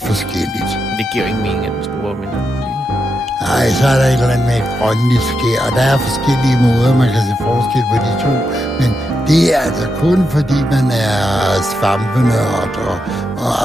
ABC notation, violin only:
X:1
M:4/4
L:1/16
Q:1/4=106
K:Cm
V:1 name="Violin"
g12- g2 z3/2 f/2 | e2 a6 g4 f4 | g2 c'6 b4 g4 | f2 a2 a4 f4 d4 |
e12 z4 | [K:Gm] z16 |]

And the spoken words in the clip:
forskelligt. Det giver jo ingen mening, at den store er mindre end den lille. Nej, så er der et eller andet med et grønligt skær, og der er forskellige måder, man kan se forskel på de to. Men det er altså kun fordi, man er svampenørd og, og